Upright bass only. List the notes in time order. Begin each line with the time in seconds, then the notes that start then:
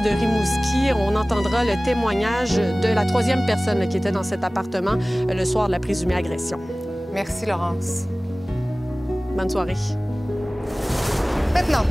0.11 C#2
2.49 F#2
4.88 B1
6.08 E2
7.29 F#2
8.48 B1
9.68 G#1
10.89 E1